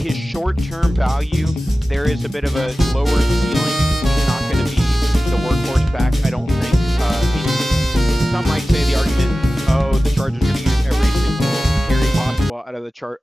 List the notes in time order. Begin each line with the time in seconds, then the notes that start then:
0.09 A#2 C3, snare, closed hi-hat, high conga, shekere
0.21 shekere
0.34 closed hi-hat, high conga
0.46 C#2
0.58 C#3, kick, snare, closed hi-hat, high conga, shekere
0.71 muted fingered electric bass stroke, closed hi-hat, shekere
0.83 A#1 F3, kick, closed hi-hat, shekere
0.96 kick
1.06 snare, closed hi-hat, high conga, shekere
1.21 closed hi-hat, shekere
1.32 D#2 F3, snare, closed hi-hat, shekere
1.42 D#3, high conga, shekere
1.56 C#3, open hi-hat, shekere
1.67 A#1, closed hi-hat, high conga, shekere
1.82 kick, closed hi-hat, shekere
1.94 kick, snare
2.05 A#2 C3, kick, snare, closed hi-hat, high conga, shekere
2.19 snare, closed hi-hat, shekere
2.30 closed hi-hat, high conga
2.42 C#2, snare
2.55 G2 C#3 G4, closed hi-hat, shekere
2.68 muted fingered electric bass stroke, snare, shekere
2.79 A#1 G#2 F3 G#4, kick, closed hi-hat, high conga, low conga, shekere
3.05 A#2 A#4, snare, closed hi-hat, shekere
3.16 kick, snare, high conga
3.29 F3, snare, closed hi-hat, high conga, shekere
3.42 F3, high conga
3.53 A#2 C#3 D#3 D#5, snare, closed hi-hat, low conga, shekere
3.68 snare
3.79 D#2, kick, closed hi-hat, shekere
3.91 muted fingered electric bass stroke, kick
4.02 G#1 C3 C#3 C#5, snare, closed hi-hat, high conga, shekere
4.17 snare
4.28 closed hi-hat, high conga, low conga, shekere
4.41 A#2
4.52 G2 A#2 C#3 A#4, kick, closed hi-hat, shekere
4.65 muted fingered electric bass stroke, snare, closed hi-hat
4.77 A#1 G#2 G#4, muted clean electric guitar stroke, kick, closed hi-hat, high conga, low conga, shekere
4.90 snare
5.02 snare, closed hi-hat, shekere
5.14 F2 F4, kick, snare, closed hi-hat, high conga
5.26 F3, closed hi-hat, high conga, shekere
5.37 D#3, high conga
5.51 A#2 C#3, kick, open hi-hat, shekere
5.64 snare
5.74 D#2, kick, closed hi-hat, high conga, shekere
5.87 muted fingered electric bass stroke, kick
5.99 G#1 C3, closed hi-hat, high conga, shekere
6.12 snare, closed hi-hat
6.25 closed hi-hat, high conga, low conga, shekere
6.37 A#2
6.48 D#2 G2 C#3 D#4, kick, snare, closed hi-hat, shekere
6.61 muted fingered electric bass stroke, snare, closed hi-hat
6.70 A#1 F2 F3 F4, kick, closed hi-hat, high conga, low conga, shekere
6.87 snare
6.96 G2 G4, snare, closed hi-hat, shekere
7.10 kick, snare, high conga
7.22 F3, closed hi-hat, high conga, shekere
7.34 D#3, high conga
7.43 A#2 C3 C#3 C5, closed hi-hat
7.48 shekere
7.60 snare
7.71 D#2, kick, closed hi-hat, shekere
7.84 muted fingered electric bass stroke, kick
7.94 G#1 A#2 C3 A#4, snare, closed hi-hat, high conga, shekere
8.09 snare
8.20 closed hi-hat, high conga, low conga, shekere
8.32 A#2
8.44 G2 C#3 G4, kick, closed hi-hat, shekere
8.55 muted fingered electric bass stroke, snare, closed hi-hat
8.69 A#1 F2 F3 F4, kick, snare, closed hi-hat, high conga, low conga, shekere
8.83 snare
8.95 snare, closed hi-hat, shekere
9.06 C#2 C#4, kick, snare, closed hi-hat, high conga
9.18 F3, closed hi-hat, high conga, shekere
9.30 D#3, high conga
9.43 A#2 C#3, kick, open hi-hat, low conga, shekere
9.57 snare
9.68 D#2, kick, closed hi-hat, shekere
9.80 muted fingered electric bass stroke, kick, high conga
9.91 G#1 C3, snare, closed hi-hat, high conga, shekere
10.05 snare, closed hi-hat
10.17 closed hi-hat, high conga, low conga, shekere
10.27 A#2
10.41 F2 G2 C#3 F4, kick, closed hi-hat, shekere
10.54 muted fingered electric bass stroke, snare, closed hi-hat
10.64 A#1 G2 G4, muted clean electric guitar stroke, kick, closed hi-hat, high conga, low conga, shekere
10.79 snare
10.89 G#2, snare, closed hi-hat, shekere
10.93 G#4
11.03 kick, snare, high conga
11.15 F3, snare, closed hi-hat, shekere
11.28 D#3, high conga
11.40 A#2 C#3 C#5, snare, closed hi-hat, low conga, shekere
11.53 snare
11.64 D#2, kick, closed hi-hat, shekere
11.77 muted fingered electric bass stroke, kick, high conga
11.88 G#1 C3 C5, closed hi-hat, high conga, shekere
12.02 snare
12.14 snare, closed hi-hat, high conga, low conga, shekere
12.26 A#2
12.38 G2 G#2 C#3 G#4, kick, closed hi-hat, high conga, shekere